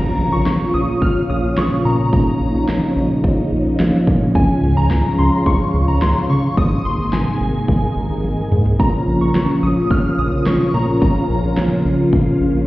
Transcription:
Already playing: string machine A#2 C#3 F3 C#4 F4, synth bell A#5, impact
0.19 analog synth bass A#1
0.32 analog synth bass A#1, synth bell C#6
0.46 analog synth bass A#1, snare
0.74 analog synth bass A#1, synth bell D#6
1.02 analog synth bass A#1, synth bell F6, kick
1.30 analog synth bass A#1, synth bell D#6
1.44 analog synth bass A#1
1.57 analog synth bass A#1, synth bell C#6, snare
1.85 analog synth bass A#2, synth bell A#5
2.13 analog synth bass A#1, string machine D#4, synth bell A#5, kick
2.41 analog synth bass A#1
2.55 analog synth bass A#1
2.69 analog synth bass A#1, snare
2.96 analog synth bass A#1
3.24 analog synth bass A#1, kick
3.52 analog synth bass A#1
3.66 analog synth bass A#1
3.80 analog synth bass A#1, snare
4.07 analog synth bass A#2, kick
4.35 analog synth bass C#2, string machine G#2 F4, synth bell G#5, kick
4.63 analog synth bass C#2
4.77 analog synth bass C#2, synth bell A#5
4.91 analog synth bass C#2, snare
5.18 analog synth bass C#2, synth bell C6
5.46 analog synth bass C#2, synth bell C#6, kick
5.74 analog synth bass C#2
5.88 analog synth bass C#2, synth bell A#5
6.02 analog synth bass C#2, synth bell C6, snare
6.30 analog synth bass C#3, synth bell C#6
6.57 analog synth bass G#1, string machine C3 D#3 G#3 A#3 D#4, synth bell D#6, kick
6.85 analog synth bass G#1, synth bell C6
6.99 analog synth bass G#1
7.13 analog synth bass G#1, synth bell G#5, snare
7.41 analog synth bass G#1
7.68 analog synth bass G#1, kick
7.96 analog synth bass G#1
8.10 analog synth bass G#1
8.24 analog synth bass G#1, high tom
8.52 analog synth bass G#2, mid tom
8.66 floor tom
8.80 analog synth bass A#1, string machine A#2 C#3 F3 C#4 F4, synth bell A#5, kick
9.07 analog synth bass A#1
9.21 analog synth bass A#1, synth bell C#6
9.35 analog synth bass A#1, snare
9.63 analog synth bass A#1, synth bell D#6
9.91 analog synth bass A#1, synth bell F6, kick
10.18 analog synth bass A#1, synth bell D#6
10.32 analog synth bass A#1
10.46 analog synth bass A#1, synth bell C#6, snare
10.74 analog synth bass A#2, synth bell A#5
11.02 analog synth bass A#1, synth bell A#5, kick
11.30 analog synth bass A#1
11.44 analog synth bass A#1
11.57 analog synth bass A#1, snare
11.85 analog synth bass A#1
12.13 analog synth bass A#1, kick
12.41 analog synth bass A#1
12.55 analog synth bass A#1

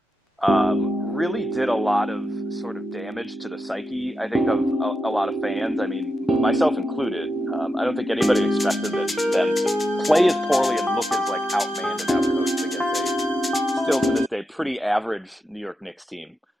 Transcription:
0.48 fm electric piano G#3 C4 D#4 F4 G4
4.35 fm electric piano C4 C#4 D#4 F4 G4
6.29 fm electric piano A#3 C4 C#4 E4 G4
8.21 fm electric piano G#3 C4 D#4 F4, tine electric piano G4, violin section G6, maracas
8.35 maracas
8.60 maracas
8.70 maracas
8.84 maracas
8.93 tine electric piano G4
9.08 maracas
9.17 tine electric piano A#4, maracas
9.32 maracas
9.56 maracas
9.66 tine electric piano G#4, maracas
9.80 maracas
10.05 maracas
10.14 tine electric piano F4, maracas
10.29 maracas
10.52 tine electric piano F4, maracas
10.64 maracas
10.77 maracas
10.87 tine electric piano G4
11.02 maracas
11.11 tine electric piano G4, maracas
11.26 maracas
11.50 maracas
11.60 maracas
11.75 maracas
11.84 tine electric piano G#4
11.99 maracas
12.08 fm electric piano C4 C#4 D#4 F4 G4, tine electric piano F4, maracas
12.23 maracas
12.47 maracas
12.58 maracas
12.71 maracas
12.80 tine electric piano F4
12.95 maracas
13.06 maracas
13.19 maracas
13.44 maracas
13.53 tine electric piano G4, maracas
13.68 maracas
13.77 tine electric piano E4
13.92 maracas
14.03 fm electric piano A#3 C4 C#4 E4 G4, maracas
14.16 maracas

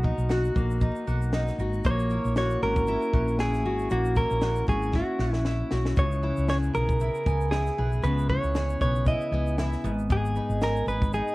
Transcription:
Already playing: fretless electric bass B1, steel-string acoustic guitar A#3 F#4, mandolin B3 D#4 F#5, clean electric guitar F#4
0.03 steel-string acoustic guitar D#4, mandolin A#4, kick
0.18 fretless electric bass B1, shaker
0.29 steel-string acoustic guitar F#4, mandolin F#5, snare, shaker
0.44 shaker
0.55 fretless electric bass A#1, steel-string acoustic guitar A#3, mandolin A#4, kick, shaker
0.71 shaker
0.81 mandolin D#4, steel-string acoustic guitar D#4, kick, shaker
0.96 shaker
1.07 fretless electric bass B1, steel-string acoustic guitar A#3, mandolin F#5, shaker
1.22 shaker
1.33 mandolin D#4, steel-string acoustic guitar D#4, snare, shaker
1.47 snare, shaker
1.58 fretless electric bass G#1, steel-string acoustic guitar F#4, mandolin A#4, shaker
1.73 shaker
1.84 fretless electric bass A#1, steel-string acoustic guitar A#3, mandolin A#3, clean electric guitar C#5, kick, shaker
1.99 shaker
2.10 steel-string acoustic guitar E4, mandolin C#5, shaker
2.25 fretless electric bass A#1, shaker
2.36 steel-string acoustic guitar F#4, clean electric guitar C#5, mandolin F#5, snare, shaker
2.50 shaker
2.62 fretless electric bass G#1, steel-string acoustic guitar C#4, clean electric guitar A#4, mandolin C#5
2.76 kick, shaker
2.87 mandolin E4, steel-string acoustic guitar E4, shaker
3.02 shaker
3.13 fretless electric bass A#1, steel-string acoustic guitar C#4, mandolin F#5, kick
3.28 shaker
3.39 steel-string acoustic guitar E4, mandolin E4, clean electric guitar G#4, snare, shaker
3.53 snare, shaker
3.65 fretless electric bass G#1, steel-string acoustic guitar F#4, mandolin C#5
3.79 shaker
3.90 fretless electric bass A#1, steel-string acoustic guitar A#3, mandolin A#3, clean electric guitar F#4, shaker
4.05 shaker
4.16 steel-string acoustic guitar E4, clean electric guitar A#4, mandolin C#5, kick, shaker
4.31 fretless electric bass A#1, shaker
4.42 steel-string acoustic guitar F#4, mandolin F#5, snare, shaker
4.56 shaker
4.68 fretless electric bass G#1, steel-string acoustic guitar C#4, clean electric guitar G#4, mandolin C#5, kick, shaker
4.83 shaker
4.93 steel-string acoustic guitar E4, mandolin E4, clean electric guitar F#4, kick, snare
5.19 fretless electric bass A#1, steel-string acoustic guitar C#4, mandolin F#5, snare
5.33 snare
5.45 steel-string acoustic guitar E4, mandolin E4, snare
5.71 fretless electric bass B1, steel-string acoustic guitar F#4, mandolin C#5, snare
5.85 snare
5.97 fretless electric bass C#2, steel-string acoustic guitar C#3, mandolin B3, clean electric guitar C#5, kick, shaker
6.12 shaker
6.23 steel-string acoustic guitar E4, mandolin B4
6.37 fretless electric bass C#2, shaker
6.48 steel-string acoustic guitar G#4, clean electric guitar C#5, mandolin G#5, snare, shaker
6.63 shaker
6.74 fretless electric bass B1, steel-string acoustic guitar B3, clean electric guitar A#4, shaker
6.89 kick, shaker
7.00 steel-string acoustic guitar E4, mandolin E4, shaker
7.15 shaker
7.26 fretless electric bass C#2, steel-string acoustic guitar B3, mandolin G#5, kick, shaker
7.41 shaker
7.51 steel-string acoustic guitar E4, mandolin E4, clean electric guitar G#4, snare, shaker
7.67 snare, shaker
7.78 fretless electric bass B1, steel-string acoustic guitar G#4, mandolin B4
7.92 shaker
8.03 fretless electric bass C#2, steel-string acoustic guitar C#3, mandolin B3, clean electric guitar B4, shaker
8.18 shaker
8.29 steel-string acoustic guitar E4, mandolin B4, clean electric guitar C#5, kick
8.43 fretless electric bass C#2, shaker
8.55 steel-string acoustic guitar G#4, mandolin G#5, snare, shaker
8.69 shaker
8.81 fretless electric bass B1, steel-string acoustic guitar B3, mandolin B4, clean electric guitar C#5, kick, shaker
8.95 shaker
9.06 mandolin E4, steel-string acoustic guitar E4, clean electric guitar D#5, kick, shaker
9.21 shaker
9.32 fretless electric bass C#2, steel-string acoustic guitar B3, mandolin G#5
9.47 shaker
9.58 mandolin E4, steel-string acoustic guitar E4, snare, shaker
9.73 snare, shaker
9.84 fretless electric bass G#1, steel-string acoustic guitar G#2, mandolin B3, shaker
9.99 shaker
10.10 steel-string acoustic guitar G#2, mandolin B3, clean electric guitar G#4, kick, shaker
10.25 shaker
10.36 steel-string acoustic guitar D#4, mandolin B4, shaker
10.50 fretless electric bass G#1, shaker
10.62 steel-string acoustic guitar G#4, clean electric guitar A#4, mandolin G#5, snare, shaker
10.76 shaker
10.87 fretless electric bass G#1, steel-string acoustic guitar B3, mandolin B4, clean electric guitar B4, shaker
11.02 kick, shaker
11.13 mandolin D#4, steel-string acoustic guitar D#4, clean electric guitar G#4, shaker
11.28 shaker

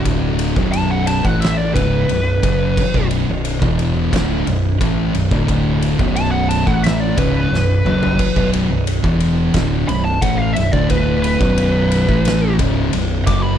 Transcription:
Already playing: fingered electric bass D1, distorted electric guitar D2 A2 D3
0.05 kick, ride
0.39 ride
0.56 fingered electric bass B0, distorted electric guitar B1 F#2 B2, kick
0.72 lead electric guitar A5, ride
0.91 lead electric guitar F#5
1.06 lead electric guitar A5, ride
1.24 fingered electric bass A1, distorted electric guitar A2 E3 A3, lead electric guitar F#5, kick
1.41 lead electric guitar E5, ride
1.45 snare
1.57 lead electric guitar D5
1.75 fingered electric bass C#1, distorted electric guitar C#2 G#2 C#3, lead electric guitar B4, kick, ride
2.09 fingered electric bass B0, distorted electric guitar B1 F#2, ride
2.43 fingered electric bass F#1, distorted electric guitar F#2 C#3 F#3, kick, ride
2.77 kick, crash
2.94 fingered electric bass B0, distorted electric guitar B1 F#2 B2, kick
3.11 ride
3.28 fingered electric bass B0, distorted electric guitar B1 F#2
3.45 ride
3.62 fingered electric bass E1, distorted electric guitar E2 B2 E3, kick
3.79 ride
4.12 fingered electric bass D1, distorted electric guitar D2 A2 D3, kick, snare, ride
4.47 fingered electric bass B0, distorted electric guitar B1 F#2, ride
4.80 fingered electric bass A1, distorted electric guitar A2 E3 A3, kick, ride
5.14 fingered electric bass B0, distorted electric guitar B1 F#2, ride
5.31 fingered electric bass D1, distorted electric guitar D2 A2 D3, kick
5.48 kick, ride
5.82 ride
5.99 fingered electric bass B0, distorted electric guitar B1 F#2 B2, kick
6.16 lead electric guitar A5, ride
6.31 lead electric guitar F#5
6.48 lead electric guitar A5, ride
6.67 fingered electric bass A1, distorted electric guitar A2 E3 A3, lead electric guitar F#5, kick
6.84 lead electric guitar E5, snare, ride
7.00 lead electric guitar D5
7.18 fingered electric bass C#1, distorted electric guitar C#2 G#2 C#3, lead electric guitar B4, kick, ride
7.51 fingered electric bass B0, distorted electric guitar B1 F#2, snare
7.85 fingered electric bass F#1, distorted electric guitar F#2 C#3 F#3, mid tom
8.03 floor tom
8.19 kick, crash
8.36 fingered electric bass B0, distorted electric guitar B1 F#2 B2, kick
8.53 ride
8.70 fingered electric bass B0, distorted electric guitar B1 F#2
8.87 ride
9.04 fingered electric bass E1, distorted electric guitar E2 B2 E3, kick
9.20 ride
9.54 fingered electric bass D1, distorted electric guitar D2 A2 D3, kick, snare, ride
9.88 fingered electric bass B0, distorted electric guitar B1 F#2, lead electric guitar B5, ride
10.05 lead electric guitar A5
10.21 fingered electric bass A1, distorted electric guitar A2 E3 A3, lead electric guitar F#5, kick, ride
10.38 lead electric guitar F5
10.54 fingered electric bass B0, distorted electric guitar B1, lead electric guitar E5, ride
10.58 distorted electric guitar F#2, snare
10.72 fingered electric bass D1, distorted electric guitar D2 A2 D3, lead electric guitar D5, kick
10.90 lead electric guitar B4, kick, ride
11.22 lead electric guitar B4, ride
11.41 fingered electric bass B0, distorted electric guitar B1 F#2 B2, kick
11.58 ride
11.91 ride
12.08 fingered electric bass A1, distorted electric guitar A2 E3 A3, kick
12.25 snare, ride
12.58 fingered electric bass C#1, distorted electric guitar C#2 G#2 C#3, kick, ride
12.93 fingered electric bass B0, distorted electric guitar B1 F#2, ride
13.27 fingered electric bass F#1, distorted electric guitar F#2 C#3 F#3, lead electric guitar D6, kick, ride
13.43 lead electric guitar B5

